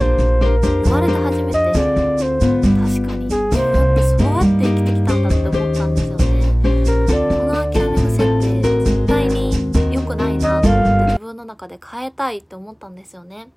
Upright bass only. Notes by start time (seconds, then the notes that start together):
Already playing: A#1
0.18 A#1
0.63 F2
0.86 F2
1.75 D2
1.96 D2
2.41 G#2
2.63 G1
3.52 C2
3.74 C2
4.19 G2
4.41 G2
5.30 D#2
5.52 D#2
5.97 A#1
6.19 A#1
7.08 D2
7.30 D2
7.75 A1
7.97 A1
8.86 G#1
9.08 G#1
9.52 D#2
9.74 D#2
10.63 G1
10.85 G1